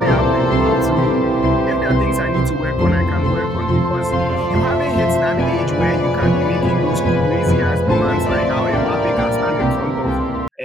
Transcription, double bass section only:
\new Staff \with { instrumentName = "Double bass section" } { \clef bass \time 3/4 \key f \major \tempo 4 = 69 c,8 c,8 c,8 c,8 c,8 c,8 | f,,8 f,,8 f,,8 f,,8 f,,8 f,,8 | f,,8 f,,8 f,,8 f,,8 f,,8 f,,8 | a,,8 a,,8 bes,,8 bes,,8 c,8 c,8 | }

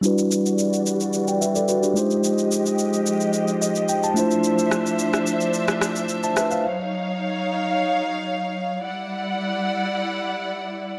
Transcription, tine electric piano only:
\new Staff \with { instrumentName = "Tine electric piano" } { \time 4/4 \key d \dorian \tempo 4 = 109 << { r2 r16 <d'' g''>16 <b' e''>16 <a' d''>16 <fis' b'>16 <d' g'>8 r16 | r2 r8 ees''8 g''16 a''8. | r2. r16 <e'' a''>16 <b' e''>16 <c'' f''>16~ | <c'' f''>16 r2. r8. |
r1 | } \\ { <g d' e' fis' b'>2.~ <g d' e' fis' b'>8 <aes ees' f' g' c''>8~ | <aes ees' f' g' c''>2.~ <aes ees' f' g' c''>8 <a d' e' f' c''>8~ | <a d' e' f' c''>2.~ <a d' e' f' c''>8 r8 | r1 |
r1 | } >> }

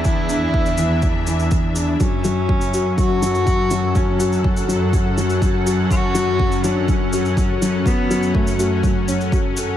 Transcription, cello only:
\new Staff \with { instrumentName = "Cello" } { \time 4/4 \key fis \minor \tempo 4 = 123 e'2. r8 d'8 | cis'2 fis'2 | cis'4 r2. | fis'4. d'8 cis'4. r8 |
b4 a8 a4 r4. | }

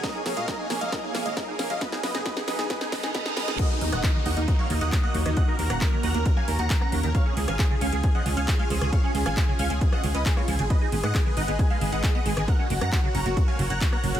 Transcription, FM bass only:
\new Staff \with { instrumentName = "FM bass" } { \clef bass \time 4/4 \key ees \minor \tempo 4 = 135 r8 bes,,16 bes,16 r8 bes,,16 bes,,16 r8 bes,,16 aes,,16 r8 bes,,16 bes,,16 | r8 ces,16 ges,,16 r8 ces,16 ces,16 r8 ces,16 ges,,16 r8 ces,16 ces,16 | r8 ees,16 ees,,16 r8 ees,16 ees,16 r8 ees,16 ees,16 r8 ees,16 ees,16 | r8 ees,16 ees,,16 r8 ees,16 ees,16 r8 ees,16 ees,16 r8 ees,16 ees,16 |
r8 des,16 aes,,16 r8 des,16 des,16 r8 des,16 des,16 r8 des,16 des,16 | r8 des,16 aes,,16 r8 des,16 des,16 r8 des,16 des,16 r8 des,16 aes,,16 | r8 aes,,16 aes,16 r8 aes,,16 aes,,16 r8 aes,,16 aes,,16 r8 aes,,16 aes,,16 | r8 ges,,16 ges,16 r8 ges,,16 ges,,16 r8 ges,,16 ges,,16 r8 ges,,16 ges,,16 | }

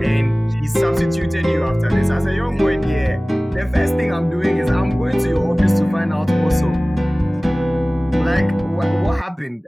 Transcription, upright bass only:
\new Staff \with { instrumentName = "Upright bass" } { \clef bass \time 4/4 \key c \major \tempo 4 = 130 a,,2 e,8 e,4 a,,8 | fis,,2 b,,8 fis,4 b,,8 | e,2 b,,8 b,,4 f,8 | g,2 d,8 d,4 g,8 |
c,2 g,8 g,4 c,8 | }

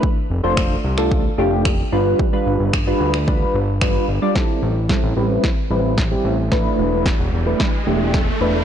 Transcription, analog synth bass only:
\new Staff \with { instrumentName = "Analog synth bass" } { \clef bass \time 4/4 \key a \minor \tempo 4 = 111 r8 f,,16 f,,8. c,4 f,,4 g,,8 | r8 g,,16 g,,8. d,4 g,,4 g,,16 r16 | r8 a,,8. a,,16 a,,8 r8 a,,4 a,,8~ | a,,8 e,,8. e,,16 e,,8 r8 e,,4 e,,8 | }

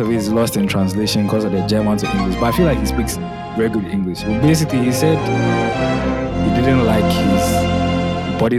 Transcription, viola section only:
\new Staff \with { instrumentName = "Viola section" } { \time 2/4 \key f \minor \tempo 4 = 114 << { r8 c''8 bes'8 bes'8 | r8 aes'4 aes'8 | f'4 e'4 | f'4. r8 |
c'4 c'4 | des'4 c'8 r8 | c'2~ | c'2 | } \\ { r8 c'8 ees'8 ees'8 | r8 c'4 c'8 | bes4 bes4 | aes4. r8 |
aes4 aes4 | g8 f8 e8 r8 | a2~ | a2 | } >> }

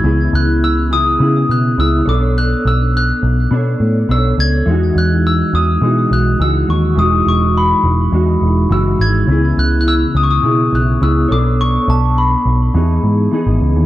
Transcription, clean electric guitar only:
\new Staff \with { instrumentName = "Clean electric guitar" } { \time 4/4 \key e \major \tempo 4 = 104 <cis b e' gis'>4. <b e' gis'>8 <cis b e' gis'>4 <cis b e' gis'>8 <b d' a' cis''>8~ | <b d' a' cis''>2 <b d' a' cis''>4 <b d' a' cis''>4 | <e gis dis' fis'>2 <e gis dis' fis'>4 <e gis dis' fis'>4 | <e gis dis' fis'>2 <e gis dis' fis'>4 <e gis dis' fis'>4 |
<cis b e' gis'>2 <cis b e' gis'>4 <cis b e' gis'>8 <b d' a' cis''>8~ | <b d' a' cis''>2 <e b dis' gis'>4 <e b dis' gis'>4 | }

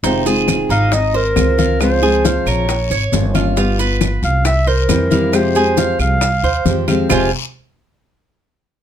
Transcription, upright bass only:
\new Staff \with { instrumentName = "Upright bass" } { \clef bass \time 4/4 \key f \minor \tempo 4 = 136 f,,4. aes,,4. des,4~ | des,4. bes,,4 aes,,8 g,,4~ | g,,4. c,4. f,4~ | f,4. c,4 ees,8 f,4 |
f,,8 r2. r8 | }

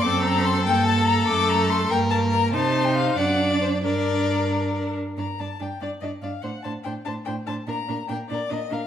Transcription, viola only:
\new Staff \with { instrumentName = "Viola" } { \time 6/8 \key g \minor \tempo 4. = 96 c'4. bes4. | a4. bes4. | ees'4. d'4. | d'2~ d'8 r8 |
d'8 d'8 d'8 d'8 d'8 d'8 | d'8 d'8 d'8 d'8 d'8 d'8 | d'8 d'8 d'8 d'8 d'8 d'8 | }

